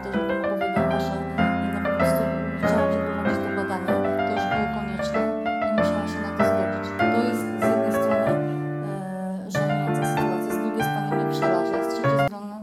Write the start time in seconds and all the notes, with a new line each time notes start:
Already playing: C2 C5
0.13 G3 E4 B4
0.29 C5
0.44 D5
0.61 F5
0.76 E2 G3 C4 G4 E5
0.91 G5
1.38 F2 G#3 C4 C5 F5
1.85 D5
2.00 E2 G3 C4 C5 E5
2.63 F2 G#3 C#4 G#4 D#5
2.78 C#5
3.25 G2 C4 E4 G4 C5
3.88 G2 B3 D4 G4 D5
4.04 E5
4.19 F5
4.37 G5
4.51 D2 F5
4.99 D5
5.14 A3 D4 A4 E5
5.46 F5
5.62 E5
5.78 F2 A3 D4 A4 D5
6.39 G2 A#3 D4 G4 E5
6.99 A2 A3 D4 F4 F5
7.62 A2 A3 C#4 G4 E5
7.94 C#5
8.11 E5
8.27 D3 D4 F4 D5
9.55 D3 D5
9.69 F5
9.87 A3 D4 F4
10.02 G5
10.17 A3 D4 F4 A5
10.50 A3 D4 F4
10.80 D3 G5
11.11 A#3 E4 G4
11.42 A#3 E4 G4 E5
11.73 A#3 E4 G4
12.04 C#3 C#5
12.19 F5